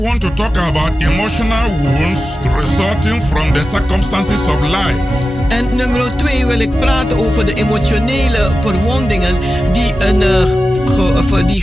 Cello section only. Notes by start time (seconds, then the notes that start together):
0.24 C#3
0.51 C#3
0.78 C#3
1.04 C#3
1.32 C#3
1.58 C#3
1.86 C#3
2.13 C#3
2.40 C#3
2.67 C#3
2.94 C#3
3.21 C#3
3.48 B2
3.76 B2
4.03 B2
4.29 B2
4.56 B2
4.83 B2
5.10 B2
5.37 B2
5.64 B2
5.92 B2
6.18 B2
6.46 B2
6.72 C#3
7.54 C#3
8.34 C#3
9.16 C#3
9.97 B2
10.79 B2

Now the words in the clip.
want to talk about emotional wounds resulting from the circumstances of life. En nummer twee wil ik praten over de emotionele verwondingen die, een, uh, ge, die